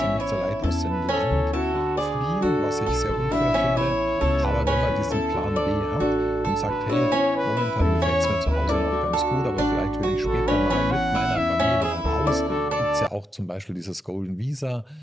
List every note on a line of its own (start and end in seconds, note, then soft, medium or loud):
0.00 0.57 A1 medium
0.00 0.62 E3 medium
0.00 0.63 B3 medium
0.00 0.18 C#4 medium
0.00 0.62 C#4 medium
0.00 0.61 E4 medium
0.00 0.19 E5 medium
0.20 0.63 E4 medium
0.20 0.61 C#5 medium
0.62 1.26 E2 medium
0.62 1.30 B3 medium
0.62 1.29 C#4 medium
0.62 1.29 E4 medium
0.62 1.07 A4 medium
0.88 1.12 B4 medium
1.09 1.52 C#4 medium
1.09 1.53 A4 medium
1.30 2.36 D2 medium
1.30 1.52 E3 medium
1.30 1.52 B3 medium
1.30 1.53 C#4 medium
1.30 1.52 E4 medium
1.53 1.74 B3 medium
1.53 1.75 C#4 medium
1.53 1.74 E4 medium
1.53 2.00 F#4 medium
1.53 1.96 A4 medium
1.74 2.41 D3 medium
1.74 2.42 A3 medium
1.74 2.40 D4 medium
1.74 2.40 F#4 medium
1.97 2.44 G#4 medium
1.97 2.41 D5 medium
2.41 2.84 D2 medium
2.41 3.09 A3 medium
2.41 3.08 D4 medium
2.41 3.08 F#4 medium
2.41 2.86 F#4 medium
2.41 3.34 A4 medium
2.87 3.08 B1 medium
2.87 3.30 A4 medium
3.09 4.15 A1 medium
3.09 3.30 D3 soft
3.09 3.31 A3 soft
3.09 3.31 D4 medium
3.09 3.30 F#4 medium
3.31 3.54 A3 medium
3.31 3.53 D4 medium
3.31 3.53 E4 medium
3.31 3.53 F#4 medium
3.31 3.78 E5 loud
3.54 4.20 E3 medium
3.54 4.20 B3 medium
3.54 3.76 C#4 medium
3.54 4.20 C#4 medium
3.54 4.19 E4 medium
3.77 4.20 E4 medium
3.77 4.46 C#5 medium
4.20 4.85 C#2 medium
4.20 4.88 B3 medium
4.20 4.88 C#4 medium
4.20 4.87 E4 medium
4.20 4.64 A4 medium
4.44 4.65 B4 medium
4.66 5.10 C#4 medium
4.66 5.07 B4 medium
4.88 5.94 D2 medium
4.88 5.09 E3 medium
4.88 5.10 B3 medium
4.88 5.10 C#4 medium
4.88 5.09 E4 medium
5.10 5.32 B3 medium
5.10 5.33 C#4 medium
5.10 5.32 E4 medium
5.10 6.63 A4 medium
5.10 5.55 A4 medium
5.32 5.99 D3 medium
5.32 5.99 A3 medium
5.32 5.99 D4 medium
5.32 5.98 F#4 medium
5.56 5.99 D5 medium
5.99 6.42 A1 medium
5.99 6.67 A3 medium
5.99 6.67 D4 medium
5.99 6.66 F#4 medium
5.99 6.44 F#4 medium
6.45 6.66 G#1 medium
6.45 6.88 A4 medium
6.68 7.73 A1 medium
6.68 6.89 D3 soft
6.68 6.90 A3 soft
6.68 6.89 D4 medium
6.68 6.88 F#4 medium
6.68 6.88 B4 medium
6.89 7.12 A3 medium
6.89 7.11 D4 medium
6.89 7.11 E4 medium
6.89 7.11 F#4 medium
6.89 7.32 C#5 loud
7.11 7.78 E3 medium
7.11 7.78 B3 medium
7.11 7.55 C#4 medium
7.11 7.79 C#4 medium
7.11 7.78 E4 medium
7.36 7.83 B4 loud
7.57 8.00 E4 medium
7.80 8.43 E2 medium
7.80 8.45 B3 medium
7.80 8.46 C#4 medium
7.80 8.46 E4 medium
7.80 8.03 A4 medium
8.02 8.23 C#4 medium
8.02 8.44 C#5 loud
8.23 8.67 E4 medium
8.46 9.52 D2 medium
8.46 8.68 E3 medium
8.46 8.68 B3 medium
8.46 8.68 C#4 medium
8.46 8.67 E4 medium
8.50 8.73 B4 medium
8.68 8.90 B3 medium
8.68 8.91 C#4 medium
8.68 8.90 E4 medium
8.68 9.03 A4 medium
8.68 9.12 D5 medium
8.91 9.57 D3 medium
8.91 9.60 A3 medium
8.91 9.58 D4 medium
8.91 9.57 F#4 medium
9.13 10.00 F#4 medium
9.13 9.57 A4 medium
9.57 10.21 A1 medium
9.57 10.25 A3 medium
9.57 10.02 D4 medium
9.57 10.25 D4 medium
9.57 10.25 F#4 medium
10.03 10.47 F#4 medium
10.24 11.30 A1 medium
10.24 10.47 D3 medium
10.24 10.47 A3 medium
10.24 10.48 D4 medium
10.24 10.46 F#4 medium
10.24 10.49 A4 medium
10.47 10.70 A3 medium
10.47 10.69 C#4 medium
10.47 10.70 D4 medium
10.47 10.69 F#4 medium
10.47 10.93 B4 loud
10.70 11.36 E3 medium
10.70 11.37 B3 medium
10.70 11.14 C#4 medium
10.70 11.37 C#4 medium
10.70 11.36 E4 medium
10.91 11.38 F#5 loud
11.15 11.58 E4 medium
11.37 12.00 E2 medium
11.37 12.04 B3 medium
11.37 12.04 C#4 medium
11.37 12.04 E4 medium
11.37 11.82 E5 loud
11.60 11.81 C#4 medium
11.82 12.25 E4 medium
11.82 11.93 G#4 medium
12.04 13.07 D2 medium
12.04 12.26 E3 medium
12.04 12.26 B3 medium
12.04 12.26 C#4 medium
12.04 12.24 E4 medium
12.04 12.46 A4 medium
12.26 12.49 B3 medium
12.26 12.48 C#4 medium
12.26 12.48 E4 medium
12.26 12.70 D5 medium
12.48 13.07 D3 medium
12.48 13.07 A3 medium
12.48 13.07 D4 medium
12.48 13.07 F#4 medium
12.48 12.70 A4 medium
12.71 13.07 A4 medium
12.71 13.07 D5 loud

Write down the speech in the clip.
sie nicht so leicht aus dem Land fliehen, was ich sehr unfair finde. Aber wenn man diesen Plan B hat und sagt, hey, momentan gefällt es mir zu Hause noch ganz gut, aber vielleicht will ich später mal mit meiner Familie raus, gibt es ja auch zum Beispiel dieses Golden Visa,